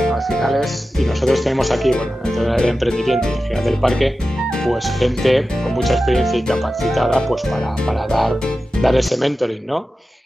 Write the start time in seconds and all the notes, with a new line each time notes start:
Already playing: D2 F5
0.17 F#5
0.29 A1 D3 F3 C4 D4 A4 F5
0.63 D3 F3 C4 D4 A4
0.94 D2 D3 F3 C4 D4 A4
1.27 D3 F3 C4 D4 A4
1.59 A1 D3 F3 C4 D4 A4
1.79 E5
1.92 D3 F3 C4 D4 A4 C5
2.24 D2 D3 F3 C4 D4 A4 C5
2.57 C2 D3 F3 C4 D4 A4
2.89 A#1 D3 F3 C4 D4 A4
3.08 F5
3.22 A1 D3 F3 C4 D4 A4 D5
3.53 G1 D3 F3 A#3 D4 G4 D5
3.88 D3 F3 A#3 D4 G4
4.19 D2 D3 F3 A#3 D4 G4
4.38 A#5
4.50 D3 F3 A#3 D4 G4 G5
4.84 G1 D3 F3 A#3 D4 G4 G5
5.17 A1 D3 F3 A#3 D4 G4
5.48 A#1 D3 F3 A#3 D4 G4 D5
5.69 E5
5.81 C2 D3 F3 A#3 D4 G4 F5
6.00 G5
6.14 D2 D3 F3 C4 D4 A4 F5
6.33 A4
6.46 D3 F3 C4 D4 A4 C5
6.67 E5
6.79 A1 D3 F3 C4 D4 A4 F5
6.90 G5
7.01 F5
7.12 D3 F3 C4 D4 A4 E5
7.32 D5
7.44 D2 D3 F3 C4 D4 A4 C5
7.65 E4
7.77 D3 F3 C4 D4 A4
7.95 C5
8.09 A1 D3 F3 C4 D4 A4 D5
8.28 A4
8.41 D3 F3 C4 D4 A4
8.73 A#1 F3 G#3 D4 F4 A#4
9.05 F3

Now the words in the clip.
Al final es, y nosotros tenemos aquí, bueno, dentro del emprendimiento y en general del parque, pues gente con mucha experiencia y capacitada pues para, para dar, dar ese mentoring, ¿no?